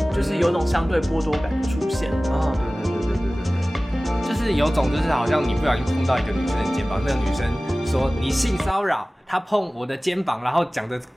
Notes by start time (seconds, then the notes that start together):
Already playing: G3 C4 D#4 A#4
0.00 D#4
0.09 C2 G3 C4 D#4, kick, cabasa
0.14 A#4
0.42 F4, djembe slap, djembe bass, cabasa
0.59 C2, djembe slap, cabasa
0.72 A#3, kick, cabasa
0.89 djembe tone
1.02 G1 C4, djembe tone, djembe bass, cabasa
1.21 cabasa
1.33 C2 D#4, kick, cross-stick, cabasa
1.51 C4
1.63 C2 A#3, djembe slap, cabasa
1.81 G4, cabasa
1.93 G3 C4 D#4 C5, kick, cabasa
2.10 C2 C4, djembe bass
2.23 G3 C4 D#4 A#4, djembe tone, cabasa
2.42 C4, djembe slap, cabasa
2.52 A#1 F3 A#3 C4 D4 F5 A5 D6, kick, cabasa
2.56 A4
2.85 F4, djembe slap, djembe bass, cabasa
3.02 A#1, djembe slap, cabasa
3.15 A#3, kick, cabasa
3.33 djembe tone
3.45 F2 C4, djembe tone, cabasa
3.62 cabasa
3.75 A#1 D4, kick, cross-stick, cabasa
3.93 C4
4.04 A#1 F3 A#3 D4 A4, cabasa
4.23 C4, cabasa
4.36 kick, cabasa
4.53 A#1 A#3, djembe bass
4.66 D4, cabasa
4.83 D4, djembe tone, cabasa
4.95 A#1 F3 A#3 C4 D4 G5, kick, cabasa
4.99 A4
5.26 F4, djembe slap, djembe bass, cabasa
5.44 A#1, djembe slap, cabasa
5.57 A#3, kick, cabasa
5.74 djembe tone
5.87 F2 C4, djembe tone, djembe bass, cabasa
6.05 cabasa
6.17 A#1 D4, kick, cross-stick, cabasa
6.35 C4
6.46 A#1 F3 A#3 D4 A4, djembe slap, cabasa
6.65 C4, cabasa
6.78 kick, cabasa
6.96 A#1 A#3, djembe bass
7.08 D4, djembe tone, cabasa
7.26 D4, djembe slap, cabasa
7.36 D#2 D#3 A#3 C4 D4 A#4, kick, cabasa
7.41 G4
7.69 F4, djembe slap, djembe bass, cabasa
7.87 D#2, djembe slap, cabasa
7.99 A#3, kick, cabasa
8.17 djembe tone
8.29 A#1 C4, djembe tone, cabasa
8.47 cabasa
8.60 D#2 D#4, kick, cross-stick, cabasa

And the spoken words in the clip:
就是有种相对剥夺感的出现。哦，对对对对对对对，就是有种就是好像你不小心碰到一个女生的肩膀，那个女生说你性骚扰，她碰我的肩膀，然后讲的。”